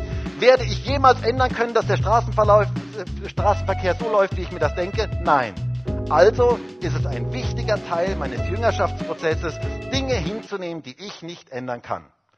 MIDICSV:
0, 0, Header, 1, 5, 480
1, 0, Start_track
1, 0, Tempo, 625000
1, 673, Time_signature, 4, 2, 24, 8
1, 8042, End_track
2, 0, Start_track
2, 0, Title_t, "Violin section"
2, 0, Program_c, 0, 48
2, 0, Note_on_c, 0, 76, 85
2, 309, Note_off_c, 0, 76, 0
2, 2613, Note_on_c, 0, 76, 104
2, 2820, Note_off_c, 0, 76, 0
2, 2822, Note_on_c, 0, 78, 83
2, 3043, Note_off_c, 0, 78, 0
2, 3074, Note_on_c, 0, 75, 91
2, 3203, Note_off_c, 0, 75, 0
2, 3224, Note_on_c, 0, 73, 66
2, 3307, Note_off_c, 0, 73, 0
2, 3307, Note_on_c, 0, 76, 87
2, 4143, Note_off_c, 0, 76, 0
2, 6432, Note_on_c, 0, 76, 108
2, 6648, Note_off_c, 0, 76, 0
2, 6670, Note_on_c, 0, 78, 80
2, 6887, Note_off_c, 0, 78, 0
2, 6909, Note_on_c, 0, 75, 88
2, 7040, Note_off_c, 0, 75, 0
2, 7055, Note_on_c, 0, 73, 77
2, 7142, Note_off_c, 0, 73, 0
2, 7159, Note_on_c, 0, 76, 84
2, 7989, Note_off_c, 0, 76, 0
2, 8042, End_track
3, 0, Start_track
3, 0, Title_t, "Grand piano"
3, 0, Program_c, 1, 0
3, 0, Control_c, 1, 64, 127
3, 0, Note_on_c, 1, 54, 73
3, 0, Note_on_c, 1, 57, 76
3, 0, Note_on_c, 1, 61, 70
3, 0, Note_on_c, 1, 64, 67
3, 0, Note_on_c, 1, 68, 84
3, 387, Note_off_c, 1, 54, 0
3, 389, Note_off_c, 1, 57, 0
3, 392, Note_off_c, 1, 61, 0
3, 395, Note_off_c, 1, 64, 0
3, 397, Note_off_c, 1, 68, 0
3, 684, Control_c, 1, 64, 0
3, 4495, Note_on_c, 1, 54, 97
3, 4500, Note_on_c, 1, 56, 79
3, 4505, Note_on_c, 1, 59, 82
3, 4510, Note_on_c, 1, 63, 88
3, 4515, Note_on_c, 1, 68, 106
3, 4640, Control_c, 1, 64, 127
3, 5182, Note_off_c, 1, 54, 0
3, 5184, Note_off_c, 1, 56, 0
3, 5187, Note_off_c, 1, 59, 0
3, 5190, Note_off_c, 1, 63, 0
3, 5192, Note_off_c, 1, 68, 0
3, 5456, Note_on_c, 1, 54, 89
3, 5462, Note_on_c, 1, 56, 83
3, 5467, Note_on_c, 1, 59, 78
3, 5471, Note_on_c, 1, 63, 85
3, 5477, Note_on_c, 1, 67, 76
3, 5527, Note_on_c, 1, 68, 93
3, 5534, Note_off_c, 1, 67, 0
3, 5708, Note_on_c, 1, 80, 69
3, 5740, Note_off_c, 1, 68, 0
3, 5844, Note_off_c, 1, 80, 0
3, 5866, Note_on_c, 1, 78, 73
3, 5951, Note_off_c, 1, 78, 0
3, 5956, Note_on_c, 1, 76, 77
3, 6103, Note_on_c, 1, 75, 72
3, 6143, Note_off_c, 1, 54, 0
3, 6145, Note_off_c, 1, 56, 0
3, 6148, Note_off_c, 1, 59, 0
3, 6150, Note_off_c, 1, 63, 0
3, 6177, Note_off_c, 1, 76, 0
3, 6183, Note_off_c, 1, 75, 0
3, 6195, Note_on_c, 1, 71, 77
3, 6195, Note_on_c, 1, 75, 73
3, 6329, Note_on_c, 1, 66, 73
3, 6330, Note_off_c, 1, 71, 0
3, 6416, Note_on_c, 1, 54, 76
3, 6417, Note_off_c, 1, 75, 0
3, 6421, Note_on_c, 1, 57, 69
3, 6426, Note_on_c, 1, 61, 68
3, 6431, Note_on_c, 1, 64, 65
3, 6436, Note_on_c, 1, 68, 79
3, 6443, Control_c, 1, 64, 0
3, 6561, Note_off_c, 1, 66, 0
3, 6591, Control_c, 1, 64, 127
3, 7102, Note_off_c, 1, 54, 0
3, 7105, Note_off_c, 1, 57, 0
3, 7108, Note_off_c, 1, 61, 0
3, 7110, Note_off_c, 1, 64, 0
3, 7113, Note_off_c, 1, 68, 0
3, 7385, Note_on_c, 1, 54, 75
3, 7389, Note_on_c, 1, 57, 72
3, 7395, Note_on_c, 1, 61, 70
3, 7400, Note_on_c, 1, 64, 65
3, 7405, Note_on_c, 1, 68, 85
3, 8042, Note_off_c, 1, 54, 0
3, 8042, Note_off_c, 1, 57, 0
3, 8042, Note_off_c, 1, 61, 0
3, 8042, Note_off_c, 1, 64, 0
3, 8042, Note_off_c, 1, 68, 0
3, 8042, End_track
4, 0, Start_track
4, 0, Title_t, "Upright bass"
4, 0, Program_c, 2, 32
4, 0, Note_on_c, 2, 33, 94
4, 164, Note_off_c, 2, 33, 0
4, 437, Note_on_c, 2, 35, 90
4, 562, Note_off_c, 2, 35, 0
4, 674, Note_on_c, 2, 32, 113
4, 1097, Note_off_c, 2, 32, 0
4, 1397, Note_on_c, 2, 35, 97
4, 1819, Note_off_c, 2, 35, 0
4, 1872, Note_on_c, 2, 35, 93
4, 2084, Note_off_c, 2, 35, 0
4, 2357, Note_on_c, 2, 37, 91
4, 2482, Note_off_c, 2, 37, 0
4, 2594, Note_on_c, 2, 30, 101
4, 3017, Note_off_c, 2, 30, 0
4, 3319, Note_on_c, 2, 33, 94
4, 3740, Note_off_c, 2, 33, 0
4, 3792, Note_on_c, 2, 33, 97
4, 4004, Note_off_c, 2, 33, 0
4, 4277, Note_on_c, 2, 35, 91
4, 4402, Note_off_c, 2, 35, 0
4, 4514, Note_on_c, 2, 32, 110
4, 4937, Note_off_c, 2, 32, 0
4, 5237, Note_on_c, 2, 35, 95
4, 5659, Note_off_c, 2, 35, 0
4, 5712, Note_on_c, 2, 35, 95
4, 5924, Note_off_c, 2, 35, 0
4, 6197, Note_on_c, 2, 37, 90
4, 6322, Note_off_c, 2, 37, 0
4, 6434, Note_on_c, 2, 30, 106
4, 6857, Note_off_c, 2, 30, 0
4, 7159, Note_on_c, 2, 33, 96
4, 7580, Note_off_c, 2, 33, 0
4, 7632, Note_on_c, 2, 33, 96
4, 7844, Note_off_c, 2, 33, 0
4, 8042, End_track
5, 0, Start_track
5, 0, Title_t, "Drums"
5, 96, Note_on_c, 9, 36, 91
5, 98, Note_on_c, 9, 42, 47
5, 172, Note_off_c, 9, 36, 0
5, 175, Note_off_c, 9, 42, 0
5, 197, Note_on_c, 9, 40, 90
5, 202, Note_on_c, 9, 38, 115
5, 202, Note_on_c, 9, 42, 93
5, 274, Note_off_c, 9, 40, 0
5, 279, Note_off_c, 9, 38, 0
5, 279, Note_off_c, 9, 42, 0
5, 330, Note_on_c, 9, 42, 65
5, 406, Note_off_c, 9, 42, 0
5, 435, Note_on_c, 9, 42, 75
5, 512, Note_off_c, 9, 42, 0
5, 573, Note_on_c, 9, 42, 46
5, 650, Note_off_c, 9, 42, 0
5, 672, Note_on_c, 9, 36, 118
5, 673, Note_on_c, 9, 42, 92
5, 748, Note_off_c, 9, 36, 0
5, 750, Note_off_c, 9, 42, 0
5, 816, Note_on_c, 9, 42, 58
5, 893, Note_off_c, 9, 42, 0
5, 913, Note_on_c, 9, 42, 69
5, 989, Note_off_c, 9, 42, 0
5, 1056, Note_on_c, 9, 36, 88
5, 1061, Note_on_c, 9, 42, 54
5, 1133, Note_off_c, 9, 36, 0
5, 1138, Note_off_c, 9, 42, 0
5, 1149, Note_on_c, 9, 42, 96
5, 1156, Note_on_c, 9, 40, 94
5, 1161, Note_on_c, 9, 38, 119
5, 1226, Note_off_c, 9, 42, 0
5, 1233, Note_off_c, 9, 40, 0
5, 1237, Note_off_c, 9, 38, 0
5, 1297, Note_on_c, 9, 42, 58
5, 1373, Note_off_c, 9, 42, 0
5, 1393, Note_on_c, 9, 42, 74
5, 1401, Note_on_c, 9, 38, 37
5, 1469, Note_off_c, 9, 42, 0
5, 1478, Note_off_c, 9, 38, 0
5, 1533, Note_on_c, 9, 36, 98
5, 1543, Note_on_c, 9, 42, 53
5, 1609, Note_off_c, 9, 36, 0
5, 1620, Note_off_c, 9, 42, 0
5, 1630, Note_on_c, 9, 42, 96
5, 1707, Note_off_c, 9, 42, 0
5, 1782, Note_on_c, 9, 42, 55
5, 1858, Note_off_c, 9, 42, 0
5, 1870, Note_on_c, 9, 36, 93
5, 1877, Note_on_c, 9, 42, 74
5, 1947, Note_off_c, 9, 36, 0
5, 1954, Note_off_c, 9, 42, 0
5, 2018, Note_on_c, 9, 42, 47
5, 2095, Note_off_c, 9, 42, 0
5, 2118, Note_on_c, 9, 40, 95
5, 2123, Note_on_c, 9, 38, 115
5, 2123, Note_on_c, 9, 42, 94
5, 2195, Note_off_c, 9, 40, 0
5, 2200, Note_off_c, 9, 38, 0
5, 2200, Note_off_c, 9, 42, 0
5, 2250, Note_on_c, 9, 42, 64
5, 2327, Note_off_c, 9, 42, 0
5, 2355, Note_on_c, 9, 42, 77
5, 2432, Note_off_c, 9, 42, 0
5, 2494, Note_on_c, 9, 42, 47
5, 2570, Note_off_c, 9, 42, 0
5, 2592, Note_on_c, 9, 36, 115
5, 2595, Note_on_c, 9, 42, 92
5, 2668, Note_off_c, 9, 36, 0
5, 2671, Note_off_c, 9, 42, 0
5, 2737, Note_on_c, 9, 42, 60
5, 2814, Note_off_c, 9, 42, 0
5, 2833, Note_on_c, 9, 42, 73
5, 2910, Note_off_c, 9, 42, 0
5, 2982, Note_on_c, 9, 42, 53
5, 3059, Note_off_c, 9, 42, 0
5, 3069, Note_on_c, 9, 42, 96
5, 3076, Note_on_c, 9, 40, 94
5, 3081, Note_on_c, 9, 38, 117
5, 3146, Note_off_c, 9, 42, 0
5, 3153, Note_off_c, 9, 40, 0
5, 3158, Note_off_c, 9, 38, 0
5, 3216, Note_on_c, 9, 42, 58
5, 3293, Note_off_c, 9, 42, 0
5, 3313, Note_on_c, 9, 42, 78
5, 3316, Note_on_c, 9, 36, 95
5, 3389, Note_off_c, 9, 42, 0
5, 3393, Note_off_c, 9, 36, 0
5, 3464, Note_on_c, 9, 42, 53
5, 3541, Note_off_c, 9, 42, 0
5, 3551, Note_on_c, 9, 42, 95
5, 3555, Note_on_c, 9, 36, 89
5, 3628, Note_off_c, 9, 42, 0
5, 3632, Note_off_c, 9, 36, 0
5, 3702, Note_on_c, 9, 42, 55
5, 3779, Note_off_c, 9, 42, 0
5, 3790, Note_on_c, 9, 36, 91
5, 3797, Note_on_c, 9, 42, 76
5, 3866, Note_off_c, 9, 36, 0
5, 3873, Note_off_c, 9, 42, 0
5, 3935, Note_on_c, 9, 36, 95
5, 3937, Note_on_c, 9, 42, 47
5, 4012, Note_off_c, 9, 36, 0
5, 4014, Note_off_c, 9, 42, 0
5, 4037, Note_on_c, 9, 40, 93
5, 4041, Note_on_c, 9, 38, 120
5, 4042, Note_on_c, 9, 42, 95
5, 4114, Note_off_c, 9, 40, 0
5, 4118, Note_off_c, 9, 38, 0
5, 4119, Note_off_c, 9, 42, 0
5, 4169, Note_on_c, 9, 42, 65
5, 4246, Note_off_c, 9, 42, 0
5, 4275, Note_on_c, 9, 42, 73
5, 4352, Note_off_c, 9, 42, 0
5, 4414, Note_on_c, 9, 42, 48
5, 4491, Note_off_c, 9, 42, 0
5, 4512, Note_on_c, 9, 36, 115
5, 4514, Note_on_c, 9, 42, 92
5, 4589, Note_off_c, 9, 36, 0
5, 4591, Note_off_c, 9, 42, 0
5, 4657, Note_on_c, 9, 42, 59
5, 4734, Note_off_c, 9, 42, 0
5, 4753, Note_on_c, 9, 42, 69
5, 4830, Note_off_c, 9, 42, 0
5, 4896, Note_on_c, 9, 36, 88
5, 4901, Note_on_c, 9, 42, 53
5, 4973, Note_off_c, 9, 36, 0
5, 4978, Note_off_c, 9, 42, 0
5, 4989, Note_on_c, 9, 42, 92
5, 4996, Note_on_c, 9, 40, 93
5, 5001, Note_on_c, 9, 38, 119
5, 5066, Note_off_c, 9, 42, 0
5, 5073, Note_off_c, 9, 40, 0
5, 5077, Note_off_c, 9, 38, 0
5, 5137, Note_on_c, 9, 42, 56
5, 5214, Note_off_c, 9, 42, 0
5, 5233, Note_on_c, 9, 42, 72
5, 5310, Note_off_c, 9, 42, 0
5, 5373, Note_on_c, 9, 36, 93
5, 5384, Note_on_c, 9, 42, 51
5, 5450, Note_off_c, 9, 36, 0
5, 5461, Note_off_c, 9, 42, 0
5, 5471, Note_on_c, 9, 42, 94
5, 5548, Note_off_c, 9, 42, 0
5, 5622, Note_on_c, 9, 42, 55
5, 5699, Note_off_c, 9, 42, 0
5, 5710, Note_on_c, 9, 36, 93
5, 5717, Note_on_c, 9, 42, 75
5, 5787, Note_off_c, 9, 36, 0
5, 5794, Note_off_c, 9, 42, 0
5, 5858, Note_on_c, 9, 42, 45
5, 5934, Note_off_c, 9, 42, 0
5, 5959, Note_on_c, 9, 38, 62
5, 5962, Note_on_c, 9, 42, 98
5, 6035, Note_off_c, 9, 38, 0
5, 6039, Note_off_c, 9, 42, 0
5, 6089, Note_on_c, 9, 42, 64
5, 6103, Note_on_c, 9, 38, 67
5, 6166, Note_off_c, 9, 42, 0
5, 6180, Note_off_c, 9, 38, 0
5, 6195, Note_on_c, 9, 42, 75
5, 6199, Note_on_c, 9, 38, 91
5, 6272, Note_off_c, 9, 42, 0
5, 6276, Note_off_c, 9, 38, 0
5, 6333, Note_on_c, 9, 42, 47
5, 6343, Note_on_c, 9, 38, 93
5, 6410, Note_off_c, 9, 42, 0
5, 6420, Note_off_c, 9, 38, 0
5, 6432, Note_on_c, 9, 36, 119
5, 6434, Note_on_c, 9, 42, 91
5, 6509, Note_off_c, 9, 36, 0
5, 6510, Note_off_c, 9, 42, 0
5, 6576, Note_on_c, 9, 42, 59
5, 6653, Note_off_c, 9, 42, 0
5, 6673, Note_on_c, 9, 42, 70
5, 6750, Note_off_c, 9, 42, 0
5, 6821, Note_on_c, 9, 42, 54
5, 6898, Note_off_c, 9, 42, 0
5, 6908, Note_on_c, 9, 42, 94
5, 6915, Note_on_c, 9, 40, 93
5, 6920, Note_on_c, 9, 38, 121
5, 6985, Note_off_c, 9, 42, 0
5, 6992, Note_off_c, 9, 40, 0
5, 6997, Note_off_c, 9, 38, 0
5, 7056, Note_on_c, 9, 42, 60
5, 7133, Note_off_c, 9, 42, 0
5, 7153, Note_on_c, 9, 42, 77
5, 7157, Note_on_c, 9, 36, 93
5, 7229, Note_off_c, 9, 42, 0
5, 7233, Note_off_c, 9, 36, 0
5, 7303, Note_on_c, 9, 42, 54
5, 7380, Note_off_c, 9, 42, 0
5, 7391, Note_on_c, 9, 42, 93
5, 7395, Note_on_c, 9, 36, 93
5, 7468, Note_off_c, 9, 42, 0
5, 7472, Note_off_c, 9, 36, 0
5, 7541, Note_on_c, 9, 42, 57
5, 7618, Note_off_c, 9, 42, 0
5, 7630, Note_on_c, 9, 36, 91
5, 7636, Note_on_c, 9, 42, 75
5, 7707, Note_off_c, 9, 36, 0
5, 7713, Note_off_c, 9, 42, 0
5, 7775, Note_on_c, 9, 36, 93
5, 7777, Note_on_c, 9, 42, 46
5, 7852, Note_off_c, 9, 36, 0
5, 7854, Note_off_c, 9, 42, 0
5, 7877, Note_on_c, 9, 40, 91
5, 7882, Note_on_c, 9, 38, 117
5, 7882, Note_on_c, 9, 42, 100
5, 7954, Note_off_c, 9, 40, 0
5, 7958, Note_off_c, 9, 38, 0
5, 7959, Note_off_c, 9, 42, 0
5, 8009, Note_on_c, 9, 42, 64
5, 8042, Note_off_c, 9, 42, 0
5, 8042, End_track
0, 0, End_of_file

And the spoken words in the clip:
Werde ich jemals ändern können, dass der Straßenverkehr so läuft, wie ich mir das denke? Nein. Also ist es ein wichtiger Teil meines Jüngerschaftsprozesses, Dinge hinzunehmen, die ich nicht ändern kann.